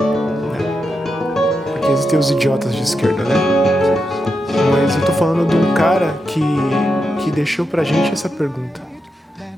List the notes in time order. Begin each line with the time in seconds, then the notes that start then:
Already playing: D3 A3 D4
0.00 F#4 D5
0.15 B4
0.27 C#3, muted nylon-string guitar stroke
0.43 D3 A3 D4 F#4
0.58 E2 B2 E3 G#3 B3 E4 G#4
0.83 A#4
0.90 E3 G#3 B3 E4
1.05 E3 G#3 B3 E4 B4
1.20 B3, muted nylon-string guitar stroke
1.36 C#5
1.43 A#4
1.50 E3 B4
1.66 D#3 E3 G#3 B3 E4 G#4
1.81 C#3 F3 G#3 C#4 F4 G#4 C#5
2.12 F3 G#3 C#4 F4
2.27 G#3 C#4 F4
2.42 G#3, muted nylon-string guitar stroke
2.73 D3
2.88 F3 G#3 C#4 F4
3.03 A4, muted nylon-string guitar stroke
3.19 G#4
3.25 C#3 F#3 A3 C#4 G#4
3.29 C#3 F#3 A3 C#4 G#4
3.34 F#2 C#3 F#3 C#4 F#4 G#4
3.50 G#4
3.64 F#2 C#3 F#3 C#4 G#4
3.81 A4
3.95 F#4, muted nylon-string guitar stroke
4.11 F#3 A3 C#4 G#4
4.26 G#4, muted nylon-string guitar stroke
4.48 C#3 F#3 A3 C#4 G#4
4.53 C#3 F#3 A3 C#4 G#4
4.57 F#2 C#3 F#3 A3 C#4 G#4 A4
4.72 B4
4.87 F#2 C#3 F#3 B4
5.02 C#5
5.18 muted nylon-string guitar stroke
5.34 F#3 A3 C#4 G#4
5.49 C#3 F#3 G#3 C#4 F#4 G#4
5.56 A4
5.62 G#4
5.79 F#3 G#3 C#4 F#4
5.95 G#3 C#4 F#4 G#4
6.09 muted nylon-string guitar stroke
6.26 A4
6.41 F#4
6.55 G#3 C#4 F#4 G#4
6.71 C#3 F#3 G#3 C#4 F#4
7.01 F#3 G#3 C#4 F#4
7.16 G#3 C#4 F#4
7.33 muted nylon-string guitar stroke
7.78 G#3 C#4 F#4
7.84 F3 G#3 C#4 F4
7.88 F3 G#3 C#4 F4
7.92 C#3 F3 G#3 C#4 F4